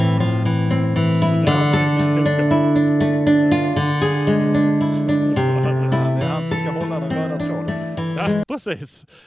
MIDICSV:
0, 0, Header, 1, 2, 480
1, 0, Start_track
1, 0, Key_signature, 0, "minor"
1, 0, Tempo, 765306
1, 926, Time_signature, 3, 2, 24, 8
1, 2845, Tempo, 836820
1, 3805, Tempo, 883652
1, 5013, End_track
2, 0, Start_track
2, 0, Title_t, "Nylon-string guitar"
2, 0, Program_c, 0, 24
2, 0, Note_on_c, 0, 45, 100
2, 0, Note_on_c, 0, 52, 83
2, 0, Note_on_c, 0, 60, 87
2, 123, Note_off_c, 0, 52, 0
2, 126, Note_on_c, 0, 53, 67
2, 282, Note_off_c, 0, 53, 0
2, 284, Note_on_c, 0, 52, 72
2, 434, Note_off_c, 0, 60, 0
2, 441, Note_on_c, 0, 60, 79
2, 593, Note_off_c, 0, 52, 0
2, 601, Note_on_c, 0, 52, 77
2, 764, Note_on_c, 0, 64, 81
2, 903, Note_off_c, 0, 45, 0
2, 918, Note_off_c, 0, 52, 0
2, 920, Note_on_c, 0, 50, 99
2, 925, Note_off_c, 0, 60, 0
2, 926, Note_off_c, 0, 64, 0
2, 1088, Note_on_c, 0, 69, 103
2, 1249, Note_on_c, 0, 57, 77
2, 1343, Note_off_c, 0, 69, 0
2, 1414, Note_on_c, 0, 62, 78
2, 1572, Note_on_c, 0, 64, 64
2, 1720, Note_off_c, 0, 62, 0
2, 1728, Note_on_c, 0, 62, 66
2, 1877, Note_off_c, 0, 57, 0
2, 1884, Note_on_c, 0, 57, 78
2, 2040, Note_off_c, 0, 62, 0
2, 2047, Note_on_c, 0, 62, 71
2, 2202, Note_off_c, 0, 64, 0
2, 2204, Note_on_c, 0, 65, 76
2, 2330, Note_off_c, 0, 50, 0
2, 2358, Note_off_c, 0, 57, 0
2, 2360, Note_off_c, 0, 62, 0
2, 2360, Note_off_c, 0, 65, 0
2, 2360, Note_on_c, 0, 50, 95
2, 2518, Note_on_c, 0, 68, 92
2, 2678, Note_on_c, 0, 56, 74
2, 2779, Note_off_c, 0, 68, 0
2, 2849, Note_on_c, 0, 62, 62
2, 3000, Note_on_c, 0, 64, 51
2, 3154, Note_off_c, 0, 62, 0
2, 3161, Note_on_c, 0, 62, 60
2, 3292, Note_off_c, 0, 50, 0
2, 3314, Note_off_c, 0, 56, 0
2, 3314, Note_off_c, 0, 64, 0
2, 3316, Note_off_c, 0, 62, 0
2, 3319, Note_on_c, 0, 48, 76
2, 3474, Note_on_c, 0, 57, 54
2, 3630, Note_off_c, 0, 57, 0
2, 3637, Note_on_c, 0, 57, 52
2, 3640, Note_on_c, 0, 64, 77
2, 3789, Note_off_c, 0, 57, 0
2, 3790, Note_off_c, 0, 64, 0
2, 3793, Note_off_c, 0, 48, 0
2, 3804, Note_on_c, 0, 52, 69
2, 3970, Note_on_c, 0, 69, 75
2, 4128, Note_on_c, 0, 57, 55
2, 4226, Note_off_c, 0, 69, 0
2, 4290, Note_on_c, 0, 60, 55
2, 4447, Note_off_c, 0, 60, 0
2, 4449, Note_on_c, 0, 62, 42
2, 4596, Note_off_c, 0, 57, 0
2, 4603, Note_on_c, 0, 57, 51
2, 4740, Note_off_c, 0, 52, 0
2, 4761, Note_off_c, 0, 57, 0
2, 4763, Note_off_c, 0, 62, 0
2, 4763, Note_on_c, 0, 52, 63
2, 4922, Note_on_c, 0, 56, 50
2, 5013, Note_off_c, 0, 52, 0
2, 5013, Note_off_c, 0, 56, 0
2, 5013, End_track
0, 0, End_of_file